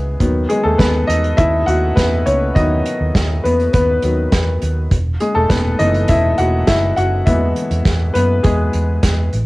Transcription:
Already playing: C#2 E3 G#3 B3 G#4 B4
0.20 D#2 D#3 F#3 B3, kick, closed hi-hat
0.49 G#3 G#4, closed hi-hat
0.64 D#2 A3 A4
0.78 D#2 B3 B4, kick, snare, closed hi-hat
1.07 E2 D#4 D#5, closed hi-hat
1.24 closed hi-hat
1.37 D#2 E4 E5, kick, closed hi-hat
1.66 D#2 F#4 F#5, closed hi-hat
1.96 E2 B3 B4, kick, snare, closed hi-hat
2.26 C#2 C#4 C#5, closed hi-hat
2.55 D#2 D#3 F#3 B3 D#4 D#5, kick, closed hi-hat
2.86 closed hi-hat
3.01 D#2
3.15 D#2, kick, snare, closed hi-hat
3.44 E2 B3 B4, closed hi-hat
3.60 closed hi-hat
3.73 D#2 B3 B4, kick, closed hi-hat
4.02 D#2 D#3 F#3 B3, closed hi-hat
4.32 E2, kick, snare, closed hi-hat
4.62 D#2, closed hi-hat
4.91 E1, kick, closed hi-hat
5.20 G#3 G#4, closed hi-hat
5.35 E1 A3 A4
5.49 E1 B3 B4, kick, snare, closed hi-hat
5.79 F#1 E3 G#3 B3 D#4 D#5, closed hi-hat
5.94 closed hi-hat
6.08 E1 E4 E5, kick, closed hi-hat
6.38 E1 F#4 F#5, closed hi-hat
6.67 F#1 E4 E5, kick, snare, closed hi-hat
6.97 F#1 F#4 F#5, closed hi-hat
7.26 E2 E3 G#3 B3 E4 E5, kick, closed hi-hat
7.56 closed hi-hat
7.71 E2, closed hi-hat
7.85 E2, kick, snare, closed hi-hat
8.14 F#2 B3 B4, closed hi-hat
8.43 E2 G#3 G#4, kick, closed hi-hat
8.73 E2, closed hi-hat
9.03 E2, kick, snare, closed hi-hat
9.33 A1, closed hi-hat

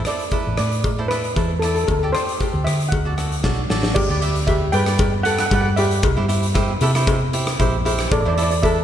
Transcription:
0.05 E4 A4 C5 D5, cross-stick, closed hi-hat
0.19 closed hi-hat
0.31 E4 A4 B4, kick, closed hi-hat, cowbell
0.47 A1
0.57 A2 D5, cross-stick, closed hi-hat
0.72 closed hi-hat
0.84 kick, closed hi-hat, cowbell
0.99 E4 A4 C5
1.08 E4 A4 B4 D5, cross-stick, closed hi-hat
1.24 closed hi-hat
1.36 E2 E4 A4 C5, kick, closed hi-hat, cowbell
1.59 E4 A4, cross-stick, closed hi-hat
1.64 A4 D5
1.75 A4, closed hi-hat
1.84 A4
1.88 D2 A4, kick, closed hi-hat, cowbell
1.99 G4 A4
2.04 A4 D5
2.12 G4 A4 C5 D5, cross-stick, closed hi-hat
2.29 closed hi-hat
2.41 G4 A4 C5, kick, closed hi-hat, cowbell
2.54 D2
2.64 D3 E5, cross-stick, closed hi-hat
2.80 closed hi-hat
2.89 D2 F#5, kick, closed hi-hat
2.93 cowbell
3.05 F#4 A4 D5
3.17 F#4 A4 D5, cross-stick, closed hi-hat
3.32 closed hi-hat
3.43 B1 F#4 A4 D5, kick, snare, cowbell
3.69 A1 F#4 A4 D5, snare
3.83 snare
3.94 G1 G4 D5, kick, crash, cowbell
4.09 D2 G4 B4 D5
4.21 G4 B4 E5, closed hi-hat
4.36 closed hi-hat
4.47 G4 B4 E5, kick, closed hi-hat, cowbell
4.72 G2 G4 B4 D5 G5, closed hi-hat, cowbell
4.86 G4 B4 D5, cross-stick, closed hi-hat
4.98 kick, closed hi-hat, cowbell
5.23 G4 A4 B4 D5 F#5, closed hi-hat
5.31 F#5
5.39 F#5, cross-stick, closed hi-hat
5.46 F#5
5.51 G2 G4 B4 D5 F#5, kick, closed hi-hat, cowbell
5.61 F#5
5.76 G4 B4 D5 E5, closed hi-hat, cowbell
5.91 closed hi-hat
6.03 C2, kick, closed hi-hat, cowbell
6.17 G2 E4 G4 C5
6.28 E4 G4 C5, closed hi-hat
6.43 closed hi-hat
6.54 E4 G4 C5, kick, cross-stick, closed hi-hat, cowbell
6.81 C3 E4 G4 A4, closed hi-hat, cowbell
6.95 E4 G4 C5, cross-stick, closed hi-hat
7.07 kick, closed hi-hat, cowbell
7.33 E4 G4 C5, closed hi-hat
7.47 cross-stick, closed hi-hat
7.59 A#1 E4 G4 C5, kick, closed hi-hat, cowbell
7.85 E4 G4 C5, closed hi-hat, cowbell
7.99 cross-stick, closed hi-hat
8.11 A1 A4 D5, kick, closed hi-hat, cowbell
8.21 D5
8.25 E2 E4 A4 C5 D5
8.35 E4 A4 C5 D5, closed hi-hat
8.43 D5
8.51 D5, closed hi-hat
8.63 E4 A4 B4 E5, kick, closed hi-hat, cowbell

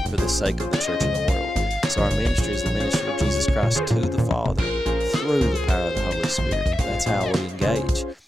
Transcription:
0.05 F1, closed hi-hat
0.18 A#1 C#4 F4 G#4 C5, kick, closed hi-hat, low conga
0.33 closed hi-hat
0.45 A#1, closed hi-hat
0.60 C#4 F4 G#4 C5, closed hi-hat
0.74 D#5, snare, clap
0.87 C#4 F4 G#4 C5
1.01 C#2, closed hi-hat, muted conga, high conga, low conga
1.15 closed hi-hat
1.28 F5, kick, closed hi-hat, muted conga
1.56 G#1, closed hi-hat, muted conga, high conga
1.71 closed hi-hat
1.83 C#5, snare, clap, muted conga
1.97 A#1, closed hi-hat, high conga, low conga
2.11 G1, closed hi-hat, muted conga
2.25 F1 C#5, kick, closed hi-hat
2.38 A#1 C#4 F4 G#4 C5, kick, closed hi-hat, muted conga, low conga
2.53 closed hi-hat
2.66 A#1, closed hi-hat
2.80 C#4 F4 G#4 C5, closed hi-hat
2.94 snare, clap, muted conga
3.07 C#4 F4 G#4 C#5
3.21 C#2, open hi-hat, muted conga, high conga, low conga
3.35 closed hi-hat
3.48 kick, high tom, muted conga
3.63 A#2, high tom
3.75 C#4 F4 G#4 C5, muted conga, high conga
3.90 A#2, mid tom
4.03 mid tom, muted conga
4.18 A#2, high conga, low conga
4.31 floor tom, muted conga
4.46 F1, floor tom
4.58 A#1 C#4 F4 G#4 A#4 C5, kick, crash, low conga
4.85 A#1 C#4 F4 G#4 C5, closed hi-hat, muted conga
5.00 closed hi-hat
5.14 A#4, snare, clap
5.28 closed hi-hat
5.41 C#2 C#4 F4 G#4 C5, closed hi-hat, muted conga, high conga, low conga
5.55 G#4, closed hi-hat
5.68 C5, kick, closed hi-hat, muted conga
5.96 G#1, closed hi-hat, muted conga, high conga
6.11 C5, closed hi-hat
6.24 snare, clap, muted conga
6.38 A#1, closed hi-hat, high conga, low conga
6.51 G1 D#5, closed hi-hat, muted conga
6.66 F1, kick, closed hi-hat
6.73 E5
6.78 A#1 C#4 F4 G#4 C5 F5, kick, closed hi-hat, low conga
7.06 A#1 C#4 F4 G#4 C5, closed hi-hat, muted conga
7.21 closed hi-hat
7.34 snare, clap
7.49 closed hi-hat
7.61 C#2 C4 F4 G#4 C5, closed hi-hat, muted conga, high conga, low conga
7.67 C#4
7.76 closed hi-hat
7.89 kick, closed hi-hat, muted conga

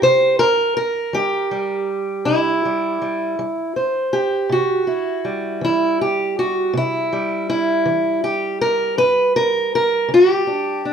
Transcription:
Already playing: C4 G4
0.02 C3 C5
0.39 A#4
0.77 A#4
1.13 G3 G4
1.51 G3
2.25 C3 E4
2.65 G3
3.02 G3
3.39 G3
3.76 C5
4.13 G4
4.49 C3 F#4
4.87 E4
5.25 G3
5.61 E3 E4
6.01 G4
6.39 F#4
6.74 C3 E4
7.13 G3
7.50 E4
7.86 E3
8.24 G4
8.61 A#4
8.98 G2 B4
9.36 A#4
9.75 A#4
10.08 D3
10.14 F#4
10.31 G4
10.47 D4
10.85 D4

